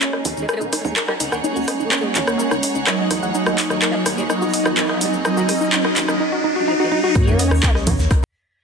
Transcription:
Already playing: analog polysynth A#3 C#4, string section C#4 D#4 F#4 G#4, supersaw synth C#5, riser
0.01 synth pluck A#4, clap, shaker
0.13 synth pluck D#5, cross-stick
0.25 analog synth bass D#2, synth pluck D#4, open hi-hat, low conga, shaker
0.37 analog synth bass D#2, shaker
0.49 synth pluck A#4, cross-stick, shaker
0.61 analog synth bass D#1, synth pluck D#4, shaker
0.73 synth pluck D#4, cross-stick, open hi-hat, shaker
0.79 string section C#5
0.85 analog synth bass D#2, synth pluck D#4, low conga, shaker
0.96 synth pluck A#4, clap, shaker
1.03 string section F#5
1.08 synth pluck D#5, cross-stick
1.20 analog synth bass C#2, synth pluck D#4, open hi-hat, shaker
1.32 analog synth bass D#2, synth pluck F#5, cross-stick, shaker
1.44 analog polysynth A#3 C#4, synth pluck D#4, supersaw synth C#5, shaker
1.56 analog synth bass D#2, synth pluck F#4, shaker
1.68 synth pluck D#5, cross-stick, open hi-hat, shaker
1.80 analog synth bass D#1, synth pluck D#4, shaker
1.92 synth pluck A#4, cross-stick, clap, shaker
2.04 synth pluck D#5
2.15 analog synth bass D#2, synth pluck D#4, clap, open hi-hat, low conga, shaker
2.27 analog synth bass D#2, cross-stick, shaker
2.39 synth pluck A#4, shaker
2.51 analog synth bass C#2, synth pluck D#4, cross-stick, shaker
2.63 synth pluck D#4, open hi-hat, shaker
2.75 analog synth bass C#2, synth pluck D#4, shaker
2.87 analog polysynth F#3 D#4, synth pluck A#4, supersaw synth D#5, cross-stick, clap, low conga, shaker
2.99 synth pluck D#5
3.11 analog synth bass E2, synth pluck D#4, cross-stick, open hi-hat, low conga, shaker
3.23 analog synth bass E2, synth pluck F#5, shaker
3.34 analog polysynth F#3 D#4, synth pluck D#4, supersaw synth D#5, shaker
3.46 analog synth bass D#2, synth pluck F#4, cross-stick, shaker
3.58 synth pluck D#5, clap, open hi-hat, shaker
3.70 analog synth bass D#2, synth pluck D#4, cross-stick, shaker
3.82 synth pluck A#4, clap, shaker
3.94 synth pluck D#5
4.06 analog synth bass D#2, synth pluck D#4, cross-stick, open hi-hat, low conga, shaker
4.18 analog synth bass D#2, shaker
4.30 analog polysynth F#3 D#4, synth pluck D#4, supersaw synth D#5, cross-stick, shaker
4.42 analog synth bass D#1, synth pluck F#4, shaker
4.54 synth pluck D#5, open hi-hat, shaker
4.66 analog synth bass D#2, synth pluck D#4, cross-stick, low conga, shaker
4.77 synth pluck A#4, clap, shaker
4.89 synth pluck D#5, cross-stick
5.01 analog synth bass C#2, synth pluck D#4, open hi-hat, shaker
5.13 analog synth bass D#2, shaker
5.25 analog polysynth F#3 D#4, synth pluck D#4, supersaw synth D#5, cross-stick, shaker
5.37 analog synth bass D#2, synth pluck F#4, shaker
5.49 synth pluck D#5, cross-stick, open hi-hat, shaker
5.61 analog synth bass D#1, synth pluck D#4, shaker
5.73 analog polysynth F#3 D#4, synth pluck D#4, supersaw synth D#5, clap, shaker
5.85 synth pluck F#4, cross-stick
5.96 analog synth bass D#2, synth pluck D#5, clap, open hi-hat, low conga, shaker
6.08 analog synth bass D#2, synth pluck D#4, cross-stick, shaker
6.20 synth pluck D#4, swell
6.32 synth pluck F#4
6.44 synth pluck D#4
6.56 synth pluck F#4
6.68 synth pluck D#4
6.80 synth pluck F#4
6.92 synth pluck D#4
7.04 synth pluck F#4
7.15 analog polysynth A#3 C#4, synth pluck D#4, supersaw synth C#5, kick, cross-stick, closed hi-hat, sub drop, shaker
7.27 analog synth bass D#2, synth pluck F#4, shaker
7.39 synth pluck D#5, closed hi-hat, open hi-hat, shaker
7.51 analog synth bass D#2, synth pluck D#4, cross-stick, shaker
7.63 synth pluck A#4, kick, snare, clap, closed hi-hat, shaker
7.75 synth pluck D#5, cross-stick, snare
7.87 analog synth bass D#2, synth pluck D#4, closed hi-hat, open hi-hat, low conga, shaker
7.99 analog synth bass D#2, snare, shaker
8.11 synth pluck A#4, kick, cross-stick, closed hi-hat, shaker

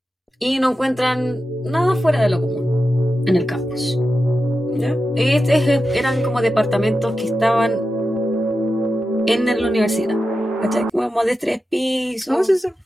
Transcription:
0.28 ambient pad B2 D4 F#4 A4 C#5, closed hi-hat
0.45 closed hi-hat
0.62 closed hi-hat
0.79 closed hi-hat
0.97 closed hi-hat
1.05 closed hi-hat
1.14 closed hi-hat
1.31 closed hi-hat
1.48 closed hi-hat
1.65 closed hi-hat
1.82 closed hi-hat
1.99 closed hi-hat
2.16 closed hi-hat
2.34 closed hi-hat
2.42 closed hi-hat
2.51 closed hi-hat
2.68 closed hi-hat
2.85 closed hi-hat
3.02 ambient pad B4, closed hi-hat
3.19 closed hi-hat
3.37 closed hi-hat
3.54 closed hi-hat
3.71 closed hi-hat
3.79 closed hi-hat
3.88 closed hi-hat
4.05 closed hi-hat
4.22 closed hi-hat
4.39 closed hi-hat
4.56 closed hi-hat
4.74 closed hi-hat
4.91 closed hi-hat
5.08 closed hi-hat
5.17 closed hi-hat
5.25 closed hi-hat
5.42 closed hi-hat
5.59 closed hi-hat
5.77 ambient pad A3 E4 G4, closed hi-hat
5.94 closed hi-hat
6.11 closed hi-hat
6.28 closed hi-hat
6.45 closed hi-hat
6.54 closed hi-hat
6.62 closed hi-hat
6.79 closed hi-hat
6.97 closed hi-hat
7.14 closed hi-hat
7.31 closed hi-hat
7.48 closed hi-hat
7.65 closed hi-hat
7.82 closed hi-hat
7.91 closed hi-hat
7.99 closed hi-hat
8.16 closed hi-hat
8.34 closed hi-hat
8.51 ambient pad A4, closed hi-hat
8.68 closed hi-hat
8.85 closed hi-hat
9.02 closed hi-hat
9.19 closed hi-hat
9.28 closed hi-hat
9.36 closed hi-hat
9.54 closed hi-hat
9.71 closed hi-hat
9.88 closed hi-hat, noise sweep
10.05 closed hi-hat
10.22 closed hi-hat
10.39 closed hi-hat
10.56 closed hi-hat
10.65 closed hi-hat
10.74 closed hi-hat

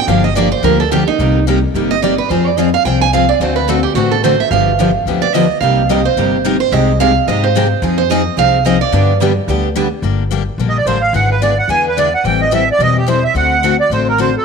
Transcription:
0.07 upright bass G1, steel-string acoustic guitar D3 F3 A#3 D4 G4 F5
0.24 steel-string acoustic guitar D#5
0.35 steel-string acoustic guitar D3 F3 A#3 D4 G4 D5
0.52 steel-string acoustic guitar C5
0.63 upright bass D2, steel-string acoustic guitar D3 F3 A#3 D4 G4 A#4
0.80 steel-string acoustic guitar A4
0.91 steel-string acoustic guitar D3 F3 A#3 D4 G4
1.08 steel-string acoustic guitar D#4
1.19 upright bass C2, steel-string acoustic guitar C3 G3 A#3 D#4 G4
1.47 steel-string acoustic guitar C3 G3 A#3 D#4 G4
1.74 upright bass G1, steel-string acoustic guitar C3 G3 A#3 D#4 G4
1.91 steel-string acoustic guitar D#5
2.02 steel-string acoustic guitar C3 G3 A#3 D#4 G4 D5
2.18 steel-string acoustic guitar B4
2.30 upright bass F2, steel-string acoustic guitar F3 C4 F4 G#4 C5
2.47 steel-string acoustic guitar D5
2.57 steel-string acoustic guitar F3 C4 F4 G#4 D#5
2.74 steel-string acoustic guitar F5
2.85 upright bass C2, steel-string acoustic guitar F3 C4 F4 G#4 G5
3.01 steel-string acoustic guitar G#5
3.13 steel-string acoustic guitar F3 C4 F4 G#4 F5
3.29 steel-string acoustic guitar D5
3.40 upright bass D2, steel-string acoustic guitar D3 A3 C4 F#4 A4 C5
3.56 steel-string acoustic guitar B4
3.69 steel-string acoustic guitar D3 A3 C4 F#4 A4
3.83 steel-string acoustic guitar G4
3.95 upright bass A1, steel-string acoustic guitar D3 A3 C4 F#4 A4
4.11 steel-string acoustic guitar A4
4.24 steel-string acoustic guitar D3 A3 C4 F#4 A4 C5
4.40 steel-string acoustic guitar E5
4.51 upright bass G1, steel-string acoustic guitar D3 F3 B3 D4 G4 F5
4.79 steel-string acoustic guitar D3 F3 B3 D4 G4
5.06 upright bass D2, steel-string acoustic guitar D3 F3 B3 D4 G4
5.22 steel-string acoustic guitar D5
5.33 steel-string acoustic guitar D3 F3 B3 D4 G4 D#5
5.61 upright bass C2, steel-string acoustic guitar C3 G3 A#3 D#4 G4 F5
5.89 steel-string acoustic guitar C3 G3 A#3 D#4 G4 D#5
6.05 steel-string acoustic guitar C5
6.16 upright bass G1, steel-string acoustic guitar C3 G3 A#3 D#4 G4
6.45 steel-string acoustic guitar C3 G3 A#3 D#4 G4
6.60 steel-string acoustic guitar C5
6.72 upright bass C2, steel-string acoustic guitar C3 G#3 C4 D#4 G4 D#5
7.00 steel-string acoustic guitar C3 G#3 C4 D#4 G4 F5
7.27 upright bass G#2, steel-string acoustic guitar C3 G#3 C4 D#4 G4 D#5
7.44 steel-string acoustic guitar C5
7.56 steel-string acoustic guitar C3 G#3 C4 D#4 G4
7.82 upright bass F2, steel-string acoustic guitar F3 C4 D#4 G#4
7.98 steel-string acoustic guitar C5
8.11 steel-string acoustic guitar F3 C4 D#4 G#4 D#5
8.37 upright bass C2, steel-string acoustic guitar F3 C4 D#4 G#4 F5
8.66 steel-string acoustic guitar F3 C4 D#4 G#4 D#5
8.81 steel-string acoustic guitar D5
8.92 upright bass G2, steel-string acoustic guitar D3 G3 B3 D4 G4
9.21 steel-string acoustic guitar D3 G3 B3 D4 G4
9.48 upright bass D2, steel-string acoustic guitar D3 G3 B3 D4 G4
9.75 steel-string acoustic guitar D3 G3 B3 D4 G4
10.02 upright bass G1, steel-string acoustic guitar D3 G3 A#3 D4 G4
10.31 steel-string acoustic guitar D3 G3 A#3 D4 G4
10.58 upright bass A#1, steel-string acoustic guitar D3 G3 A#3 D4 G4
10.69 accordion D#5
10.78 accordion D5
10.85 upright bass A1, steel-string acoustic guitar D3 G3 A#3 D4 G4, accordion C5
11.01 accordion F5
11.13 upright bass G#1, steel-string acoustic guitar D3 G#3 B3 E4 G#4, accordion F#5
11.31 accordion B4
11.42 steel-string acoustic guitar D3 G#3 B3 E4 G#4, accordion D5
11.58 accordion F#5
11.68 upright bass E2, steel-string acoustic guitar D3 G#3 B3 E4 G#4, accordion G#5
11.88 accordion B4
11.97 steel-string acoustic guitar D3 G#3 B3 E4 G#4, accordion D5
12.14 accordion F#5
12.24 upright bass A1, steel-string acoustic guitar E3 G3 C4 E4 A4, accordion G5
12.41 accordion D#5
12.51 steel-string acoustic guitar E3 G3 C4 E4 A4, accordion E5
12.71 accordion D5
12.79 upright bass E1, steel-string acoustic guitar E3 G3 C4 E4 A4, accordion D#5
12.98 accordion G4
13.07 steel-string acoustic guitar E3 G3 C4 E4 A4, accordion C5
13.24 accordion E5
13.34 upright bass D2, steel-string acoustic guitar D3 A3 C4 F#4 A4, accordion F#5
13.63 steel-string acoustic guitar D3 A3 C4 F#4 A4
13.80 accordion D5
13.90 upright bass A1, steel-string acoustic guitar D3 A3 C4 F#4 A4, accordion C5
14.09 accordion A#4
14.18 steel-string acoustic guitar D3 A3 C4 F#4 A4, accordion C5
14.37 accordion A4

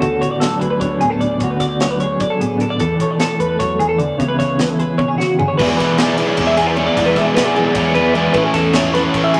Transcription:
Already playing: clean electric guitar B3
0.00 fingered electric bass D2, clean electric guitar D3 F#4 A4, kick, closed hi-hat
0.21 fingered electric bass A1, clean electric guitar C#5, kick, closed hi-hat
0.31 clean electric guitar D5
0.40 clean electric guitar F#3 D4 A4, snare, closed hi-hat
0.60 fingered electric bass D2, clean electric guitar G#4 B4, kick, closed hi-hat
0.71 clean electric guitar B4
0.80 fingered electric bass D2, clean electric guitar D4 C#5, kick, closed hi-hat
1.01 clean electric guitar A2 B3 G#4, closed hi-hat
1.10 clean electric guitar A4
1.21 clean electric guitar D4 D5, closed hi-hat
1.40 fingered electric bass D2, clean electric guitar D3 C#5, kick, closed hi-hat
1.44 clean electric guitar F#4
1.50 clean electric guitar B4
1.60 fingered electric bass D2, clean electric guitar D5, kick, snare, closed hi-hat
1.80 clean electric guitar F#3 D4 C#5, snare, closed hi-hat
1.91 clean electric guitar B4
2.00 clean electric guitar G#4 C#5, closed hi-hat
2.20 fingered electric bass D3, clean electric guitar D4 D5, kick, closed hi-hat
2.30 clean electric guitar A4
2.40 clean electric guitar A2 B3 G#4, closed hi-hat
2.58 clean electric guitar D4 A4, closed hi-hat
2.70 clean electric guitar D5
2.79 fingered electric bass E2, clean electric guitar E3 A4, kick, closed hi-hat
3.00 fingered electric bass B1, clean electric guitar C#5, kick, closed hi-hat
3.11 clean electric guitar D5
3.18 clean electric guitar A3 A4, snare, closed hi-hat
3.39 fingered electric bass E2, clean electric guitar A4 B4, kick, closed hi-hat
3.49 clean electric guitar B4
3.59 fingered electric bass E2, clean electric guitar F#3 C#5, kick, snare, closed hi-hat
3.79 clean electric guitar E3 G#4, closed hi-hat
3.89 clean electric guitar A4
3.98 clean electric guitar D3 D5, closed hi-hat
4.18 fingered electric bass C#2, clean electric guitar C#3 E3 B3 E4 G#4 C#5, kick, closed hi-hat
4.28 clean electric guitar B4
4.39 fingered electric bass C#2, clean electric guitar C#5, kick, snare, closed hi-hat
4.57 clean electric guitar E3 C#4 B4, snare, closed hi-hat
4.69 clean electric guitar E4 A4
4.79 clean electric guitar G#4 B4, closed hi-hat
4.98 clean electric guitar B2 C#5, fingered electric bass C#3, kick
5.08 clean electric guitar G#4
5.18 clean electric guitar C#3 F#4, snare
5.39 clean electric guitar D3 G#4, floor tom
5.48 clean electric guitar C#5
5.58 fingered electric bass E2, overdriven electric guitar E3 G#3 B3 E4 G#4 D5, clean electric guitar B4, kick, crash
5.68 clean electric guitar G#4
5.77 fingered electric bass B1, overdriven electric guitar B3 E4 G#4 D5, clean electric guitar B4, kick, snare, ride
5.98 overdriven electric guitar B3 E4 G#4 D5, clean electric guitar D5, snare, ride
6.17 overdriven electric guitar E3 G#3 B3 E4 G#4 D5, clean electric guitar B4, ride
6.27 clean electric guitar C#5
6.37 fingered electric bass E2, overdriven electric guitar B3 E4 G#4 D5, kick, ride
6.47 clean electric guitar E5
6.56 overdriven electric guitar B3 E4 G#4 D5, clean electric guitar G#4, snare, ride
6.67 clean electric guitar B4
6.76 overdriven electric guitar E3 G#3 B3 E4 G#4 D5, clean electric guitar C#5, ride
6.86 clean electric guitar D5
6.96 fingered electric bass E2, overdriven electric guitar E3 G#3 B3 E4 G#4 D5, kick, ride
7.06 clean electric guitar B4
7.16 fingered electric bass B1, overdriven electric guitar B3 E4 G#4 D5, clean electric guitar E5, kick, snare, ride
7.26 clean electric guitar D5
7.35 fingered electric bass B1, overdriven electric guitar B3 E4 G#4 D5, clean electric guitar B4, snare, ride
7.45 clean electric guitar G#4
7.56 overdriven electric guitar E3 G#3 B3 E4 G#4 D5, ride
7.64 clean electric guitar B4
7.74 fingered electric bass E2, overdriven electric guitar B3 E4 G#4 D5, clean electric guitar C#5, kick, ride
7.94 overdriven electric guitar B3 E4 G#4 D5, clean electric guitar B4, ride
8.14 overdriven electric guitar E3 G#3 B3 E4 G#4 D5, clean electric guitar D5, ride
8.23 clean electric guitar B4
8.33 fingered electric bass A1, overdriven electric guitar A3 C#4 E4 A4 C#5, clean electric guitar B4, kick, ride
8.44 clean electric guitar G#4
8.54 fingered electric bass E2, overdriven electric guitar E4 A4 C#5, clean electric guitar A4, kick, snare, ride
8.73 overdriven electric guitar C#4 E4 A4 C#5, clean electric guitar C#5, snare, ride
8.94 overdriven electric guitar A3 C#4 E4 A4 C#5, clean electric guitar B4, snare, ride
9.03 clean electric guitar C#5
9.14 fingered electric bass A1, overdriven electric guitar C#4 E4 A4 C#5, kick, ride
9.24 clean electric guitar E5
9.34 overdriven electric guitar E4 A4 C#5, clean electric guitar G#4, ride

